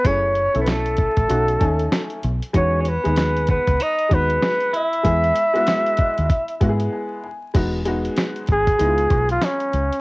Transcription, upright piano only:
0, 0, Header, 1, 2, 480
1, 0, Start_track
1, 0, Key_signature, 4, "major"
1, 0, Tempo, 625000
1, 35, Time_signature, 4, 2, 24, 8
1, 7681, End_track
2, 0, Start_track
2, 0, Title_t, "Upright piano"
2, 0, Program_c, 0, 0
2, 32, Note_on_c, 0, 57, 72
2, 37, Note_on_c, 0, 61, 63
2, 42, Note_on_c, 0, 64, 63
2, 46, Note_on_c, 0, 68, 78
2, 280, Note_off_c, 0, 57, 0
2, 283, Note_off_c, 0, 61, 0
2, 285, Note_off_c, 0, 64, 0
2, 287, Note_off_c, 0, 68, 0
2, 412, Note_on_c, 0, 57, 69
2, 419, Note_on_c, 0, 61, 69
2, 424, Note_on_c, 0, 64, 65
2, 427, Note_on_c, 0, 69, 80
2, 969, Note_off_c, 0, 57, 0
2, 972, Note_off_c, 0, 61, 0
2, 975, Note_off_c, 0, 64, 0
2, 976, Note_off_c, 0, 69, 0
2, 985, Note_on_c, 0, 57, 79
2, 990, Note_on_c, 0, 61, 69
2, 994, Note_on_c, 0, 63, 68
2, 999, Note_on_c, 0, 66, 86
2, 1193, Note_off_c, 0, 57, 0
2, 1195, Note_off_c, 0, 61, 0
2, 1197, Note_off_c, 0, 63, 0
2, 1200, Note_off_c, 0, 66, 0
2, 1223, Note_on_c, 0, 57, 80
2, 1226, Note_on_c, 0, 61, 74
2, 1232, Note_on_c, 0, 63, 70
2, 1238, Note_on_c, 0, 80, 84
2, 1722, Note_off_c, 0, 57, 0
2, 1723, Note_off_c, 0, 61, 0
2, 1726, Note_off_c, 0, 63, 0
2, 1729, Note_off_c, 0, 80, 0
2, 1946, Note_on_c, 0, 56, 78
2, 1948, Note_on_c, 0, 59, 67
2, 1955, Note_on_c, 0, 63, 66
2, 1959, Note_on_c, 0, 66, 79
2, 2197, Note_off_c, 0, 56, 0
2, 2198, Note_off_c, 0, 59, 0
2, 2202, Note_off_c, 0, 63, 0
2, 2203, Note_off_c, 0, 66, 0
2, 2332, Note_on_c, 0, 56, 71
2, 2334, Note_on_c, 0, 59, 70
2, 2340, Note_on_c, 0, 63, 69
2, 2345, Note_on_c, 0, 68, 75
2, 2889, Note_off_c, 0, 56, 0
2, 2890, Note_off_c, 0, 59, 0
2, 2893, Note_off_c, 0, 63, 0
2, 2895, Note_off_c, 0, 68, 0
2, 3142, Note_on_c, 0, 56, 66
2, 3147, Note_on_c, 0, 59, 65
2, 3151, Note_on_c, 0, 63, 64
2, 3155, Note_on_c, 0, 66, 75
2, 3641, Note_off_c, 0, 56, 0
2, 3644, Note_off_c, 0, 59, 0
2, 3646, Note_off_c, 0, 63, 0
2, 3648, Note_off_c, 0, 66, 0
2, 3866, Note_on_c, 0, 56, 78
2, 3871, Note_on_c, 0, 59, 72
2, 3876, Note_on_c, 0, 64, 71
2, 3880, Note_on_c, 0, 68, 83
2, 4117, Note_off_c, 0, 56, 0
2, 4119, Note_off_c, 0, 59, 0
2, 4122, Note_off_c, 0, 64, 0
2, 4124, Note_off_c, 0, 68, 0
2, 4253, Note_on_c, 0, 56, 90
2, 4255, Note_on_c, 0, 59, 79
2, 4263, Note_on_c, 0, 64, 79
2, 4269, Note_on_c, 0, 66, 95
2, 4595, Note_on_c, 0, 75, 70
2, 4809, Note_off_c, 0, 56, 0
2, 4810, Note_off_c, 0, 59, 0
2, 4814, Note_off_c, 0, 64, 0
2, 4817, Note_off_c, 0, 66, 0
2, 4818, Note_off_c, 0, 75, 0
2, 4833, Note_on_c, 0, 76, 72
2, 5057, Note_off_c, 0, 76, 0
2, 5073, Note_on_c, 0, 56, 76
2, 5076, Note_on_c, 0, 59, 79
2, 5079, Note_on_c, 0, 64, 74
2, 5081, Note_on_c, 0, 78, 64
2, 5085, Note_on_c, 0, 66, 74
2, 5137, Note_on_c, 0, 68, 85
2, 5141, Note_off_c, 0, 66, 0
2, 5301, Note_off_c, 0, 78, 0
2, 5320, Note_on_c, 0, 80, 68
2, 5541, Note_off_c, 0, 80, 0
2, 5558, Note_on_c, 0, 80, 67
2, 5566, Note_off_c, 0, 56, 0
2, 5568, Note_off_c, 0, 59, 0
2, 5570, Note_off_c, 0, 64, 0
2, 5598, Note_off_c, 0, 68, 0
2, 5780, Note_off_c, 0, 80, 0
2, 5789, Note_on_c, 0, 56, 78
2, 5794, Note_on_c, 0, 59, 75
2, 5798, Note_on_c, 0, 63, 74
2, 5805, Note_on_c, 0, 66, 91
2, 5972, Note_off_c, 0, 56, 0
2, 5975, Note_off_c, 0, 59, 0
2, 5977, Note_off_c, 0, 63, 0
2, 5980, Note_off_c, 0, 66, 0
2, 6031, Note_on_c, 0, 56, 83
2, 6034, Note_on_c, 0, 59, 76
2, 6041, Note_on_c, 0, 63, 77
2, 6045, Note_on_c, 0, 66, 93
2, 6701, Note_off_c, 0, 56, 0
2, 6703, Note_off_c, 0, 59, 0
2, 6706, Note_off_c, 0, 63, 0
2, 6708, Note_off_c, 0, 66, 0
2, 6749, Note_on_c, 0, 56, 75
2, 6756, Note_on_c, 0, 59, 67
2, 6759, Note_on_c, 0, 63, 69
2, 6764, Note_on_c, 0, 64, 69
2, 6814, Note_on_c, 0, 65, 81
2, 6821, Note_off_c, 0, 64, 0
2, 7530, Note_off_c, 0, 56, 0
2, 7534, Note_off_c, 0, 59, 0
2, 7535, Note_off_c, 0, 63, 0
2, 7563, Note_off_c, 0, 65, 0
2, 7681, End_track
0, 0, End_of_file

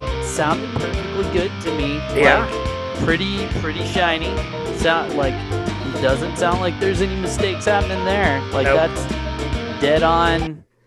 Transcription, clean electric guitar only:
0, 0, Header, 1, 2, 480
1, 0, Start_track
1, 0, Tempo, 429799
1, 82, Time_signature, 4, 2, 24, 8
1, 11700, End_track
2, 0, Start_track
2, 0, Title_t, "Clean electric guitar"
2, 0, Program_c, 0, 27
2, 124, Note_on_c, 0, 70, 77
2, 288, Note_off_c, 0, 70, 0
2, 288, Note_on_c, 0, 67, 83
2, 421, Note_off_c, 0, 67, 0
2, 426, Note_on_c, 0, 63, 73
2, 569, Note_off_c, 0, 63, 0
2, 594, Note_on_c, 0, 60, 79
2, 754, Note_off_c, 0, 60, 0
2, 754, Note_on_c, 0, 58, 75
2, 893, Note_off_c, 0, 58, 0
2, 907, Note_on_c, 0, 55, 83
2, 1050, Note_off_c, 0, 55, 0
2, 1081, Note_on_c, 0, 55, 81
2, 1527, Note_off_c, 0, 55, 0
2, 1873, Note_on_c, 0, 70, 75
2, 2013, Note_off_c, 0, 70, 0
2, 2041, Note_on_c, 0, 75, 84
2, 2487, Note_off_c, 0, 75, 0
2, 2509, Note_on_c, 0, 72, 86
2, 2803, Note_off_c, 0, 72, 0
2, 2816, Note_on_c, 0, 72, 87
2, 3275, Note_off_c, 0, 72, 0
2, 4415, Note_on_c, 0, 77, 87
2, 4563, Note_off_c, 0, 77, 0
2, 4571, Note_on_c, 0, 75, 76
2, 4721, Note_off_c, 0, 75, 0
2, 4727, Note_on_c, 0, 70, 75
2, 4879, Note_off_c, 0, 70, 0
2, 4887, Note_on_c, 0, 75, 75
2, 5039, Note_off_c, 0, 75, 0
2, 5058, Note_on_c, 0, 70, 79
2, 5205, Note_off_c, 0, 70, 0
2, 5205, Note_on_c, 0, 67, 86
2, 5371, Note_off_c, 0, 67, 0
2, 5371, Note_on_c, 0, 70, 96
2, 5521, Note_off_c, 0, 70, 0
2, 5532, Note_on_c, 0, 67, 83
2, 5682, Note_off_c, 0, 67, 0
2, 5701, Note_on_c, 0, 66, 72
2, 5844, Note_off_c, 0, 66, 0
2, 5849, Note_on_c, 0, 65, 88
2, 5993, Note_off_c, 0, 65, 0
2, 5993, Note_on_c, 0, 67, 74
2, 6152, Note_off_c, 0, 67, 0
2, 6164, Note_on_c, 0, 65, 74
2, 6330, Note_off_c, 0, 65, 0
2, 6330, Note_on_c, 0, 63, 79
2, 6482, Note_off_c, 0, 63, 0
2, 6482, Note_on_c, 0, 65, 97
2, 6636, Note_off_c, 0, 65, 0
2, 6649, Note_on_c, 0, 63, 87
2, 6800, Note_off_c, 0, 63, 0
2, 6839, Note_on_c, 0, 58, 86
2, 6975, Note_off_c, 0, 58, 0
2, 6984, Note_on_c, 0, 63, 81
2, 7128, Note_off_c, 0, 63, 0
2, 7151, Note_on_c, 0, 58, 83
2, 7311, Note_off_c, 0, 58, 0
2, 7311, Note_on_c, 0, 59, 102
2, 7761, Note_off_c, 0, 59, 0
2, 8255, Note_on_c, 0, 75, 82
2, 8403, Note_off_c, 0, 75, 0
2, 8416, Note_on_c, 0, 75, 72
2, 8563, Note_off_c, 0, 75, 0
2, 8565, Note_on_c, 0, 70, 82
2, 8718, Note_off_c, 0, 70, 0
2, 8733, Note_on_c, 0, 75, 80
2, 8881, Note_off_c, 0, 75, 0
2, 8886, Note_on_c, 0, 70, 85
2, 9038, Note_off_c, 0, 70, 0
2, 9049, Note_on_c, 0, 67, 85
2, 9200, Note_off_c, 0, 67, 0
2, 9201, Note_on_c, 0, 70, 96
2, 9348, Note_on_c, 0, 67, 80
2, 9355, Note_off_c, 0, 70, 0
2, 9509, Note_off_c, 0, 67, 0
2, 9535, Note_on_c, 0, 67, 78
2, 9682, Note_off_c, 0, 67, 0
2, 9696, Note_on_c, 0, 63, 87
2, 9843, Note_off_c, 0, 63, 0
2, 9854, Note_on_c, 0, 67, 89
2, 10002, Note_off_c, 0, 67, 0
2, 10004, Note_on_c, 0, 63, 84
2, 10156, Note_off_c, 0, 63, 0
2, 10201, Note_on_c, 0, 63, 89
2, 10330, Note_off_c, 0, 63, 0
2, 10344, Note_on_c, 0, 63, 84
2, 10487, Note_off_c, 0, 63, 0
2, 10518, Note_on_c, 0, 63, 93
2, 10654, Note_off_c, 0, 63, 0
2, 10661, Note_on_c, 0, 58, 90
2, 10805, Note_off_c, 0, 58, 0
2, 10822, Note_on_c, 0, 63, 82
2, 10966, Note_off_c, 0, 63, 0
2, 10984, Note_on_c, 0, 58, 93
2, 11126, Note_off_c, 0, 58, 0
2, 11144, Note_on_c, 0, 58, 103
2, 11597, Note_off_c, 0, 58, 0
2, 11632, Note_on_c, 0, 79, 105
2, 11700, Note_off_c, 0, 79, 0
2, 11700, End_track
0, 0, End_of_file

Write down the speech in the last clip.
sounded perfectly good to me. Yeah. Like, pretty pretty shiny. Sound like doesn't sound like there's any mistakes happening there. Like Nope. that's dead on